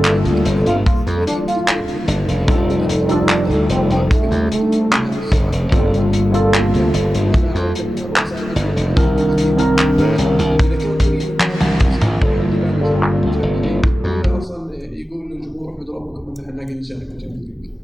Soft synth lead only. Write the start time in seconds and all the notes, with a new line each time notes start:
0.67 F4
0.86 F4
1.27 D4
1.48 F4
3.10 D4
3.30 D4
3.71 C4
3.91 C4
4.11 A3
4.52 A3